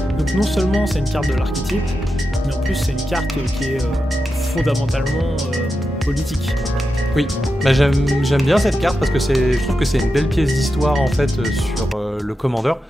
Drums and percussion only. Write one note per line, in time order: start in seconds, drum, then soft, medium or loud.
0.10 kick medium
0.27 cabasa medium
0.27 claves medium
0.42 cabasa medium
0.59 cabasa soft
0.74 claves medium
0.91 kick loud
0.91 cabasa medium
1.06 cabasa medium
1.23 cabasa soft
1.23 claves medium
1.38 kick loud
1.55 cabasa medium
1.70 finger snap medium
1.70 cabasa medium
1.70 claves medium
1.87 cabasa soft
2.19 cabasa medium
2.19 claves medium
2.33 kick loud
2.33 cabasa medium
2.51 cabasa soft
2.66 claves medium
2.83 kick loud
2.83 cabasa medium
2.98 cabasa medium
3.15 cabasa soft
3.15 claves medium
3.30 finger snap medium
3.46 kick medium
3.46 cabasa medium
3.62 cabasa medium
3.62 claves medium
3.79 cabasa soft
4.11 cabasa medium
4.11 claves medium
4.26 finger snap medium
4.26 cabasa medium
4.43 cabasa soft
4.57 claves medium
4.75 cabasa medium
4.89 kick loud
4.89 cabasa medium
5.06 cabasa soft
5.06 claves medium
5.21 kick medium
5.38 cabasa medium
5.53 cabasa medium
5.53 claves medium
5.70 cabasa soft
6.01 kick loud
6.01 cabasa medium
6.01 claves medium
6.17 cabasa medium
6.34 cabasa soft
6.48 kick loud
6.48 claves medium
6.66 cabasa medium
6.80 finger snap medium
6.80 cabasa medium
6.97 cabasa soft
6.97 claves medium
7.30 cabasa medium
7.44 kick loud
7.44 cabasa medium
7.61 cabasa soft
7.61 claves medium
7.93 kick loud
7.93 cabasa medium
8.08 cabasa medium
8.08 claves medium
8.25 cabasa soft
8.39 finger snap medium
8.57 kick medium
8.57 cabasa medium
8.57 claves medium
8.71 cabasa medium
8.89 cabasa soft
9.03 claves medium
9.20 cabasa medium
9.35 finger snap medium
9.35 cabasa medium
9.52 cabasa soft
9.52 claves medium
9.85 cabasa medium
9.99 kick loud
9.99 cabasa soft
9.99 claves medium
10.17 cabasa soft
10.31 kick medium
10.48 cabasa medium
10.48 claves medium
10.64 cabasa medium
10.81 cabasa soft
10.95 claves medium
11.12 kick medium
11.12 cabasa medium
11.28 cabasa medium
11.45 cabasa soft
11.45 claves medium
11.59 kick medium
11.77 cabasa medium